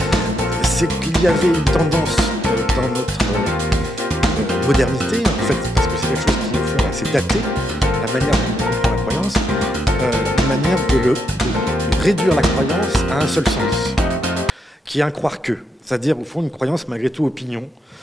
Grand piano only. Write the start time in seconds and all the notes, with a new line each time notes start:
0.00 A#3 C4 F4 A4
0.38 A#3 C4 F4 A4
1.28 A#3 C4 F4 A4
1.67 A#3 C4 F4 G4
1.92 A#3 C4 F4 A4
2.05 A#3 C4 F4 A#4
2.44 A#3 C4 F4 A4
3.34 A#3 C4 F4 A4
3.47 A#3 C4 F4 G4
3.98 A#3 C4 F4 G4
4.11 A#3 C4 F4 G4
4.49 A#3 C4 F4 G4
5.38 A#3 C4 F4 G4
5.76 A#3 C4 F4 A4
6.03 A#3 C4 F4 G4
6.15 A#3 C4 F4 A#4
6.54 A#3 C4 F4 G4
7.43 A#3 C4 F4 G4
7.81 A#3 C4 F4 A4
8.08 A#3 C4 F4 G4
8.20 A#3 C4 F4 G4
8.59 A#3 C4 F4 A4
8.66 A#4
9.48 A#3 C4 F4 G4
9.87 A#3 C4 F4 A4
10.12 A#3 C4 F4 A4
10.25 A#3 C4 F4 A4
10.63 A#3 C4 F4 A4
11.54 A#3 C4 F4 A4
11.66 A#3 C4 F4 G4
12.18 A#3 C4 F4 A4
12.30 A#3 C4 F4 G4
12.68 A#3 C4 F4 F#4
12.76 G4
13.59 A#3 C4 F4 A#4
13.97 A3 C4 D#4 G4
14.22 A3 C4 D#4 F4
14.36 A3 C4 D#4 G4